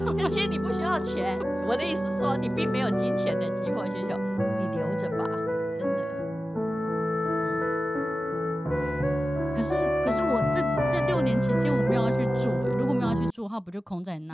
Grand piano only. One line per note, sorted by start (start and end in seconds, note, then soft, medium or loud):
0.00 2.15 E2 soft
0.31 0.91 G3 soft
0.70 1.29 F#4 soft
1.07 1.66 B4 soft
1.45 2.04 D4 soft
1.82 2.41 G3 soft
2.20 2.79 B2 soft
2.56 3.15 G3 soft
2.92 3.51 F#4 soft
3.29 3.87 B4 soft
3.66 4.24 D4 soft
4.02 4.38 G3 soft
4.38 6.48 A2 soft
4.75 5.32 E3 soft
5.12 5.69 E4 soft
5.48 6.04 B4 soft
5.84 6.39 C#4 soft
6.19 6.74 E3 soft
6.56 7.11 A3 soft
6.88 7.45 E3 soft
7.25 7.81 E4 soft
7.61 8.17 B4 soft
7.95 8.52 C#4 soft
8.32 8.66 E3 soft
8.66 10.74 D2 soft
9.00 9.56 D3 soft
9.36 9.92 E4 soft
9.70 10.27 F#4 soft
10.07 10.64 A3 soft
10.42 10.78 D3 soft
10.77 12.99 C2 soft
11.14 11.73 G3 soft
11.51 12.10 E4 soft
11.89 12.49 G4 soft
12.27 12.88 B3 soft
12.67 13.05 G3 soft
13.04 13.30 E2 soft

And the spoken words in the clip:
就其实你不需要钱。我的意思是说，你并没有金钱的急迫需求，你留着吧，真的。嗯。可是，可是我这这六年期间我没有要去住诶，如果没有要去住的话，不就空在那？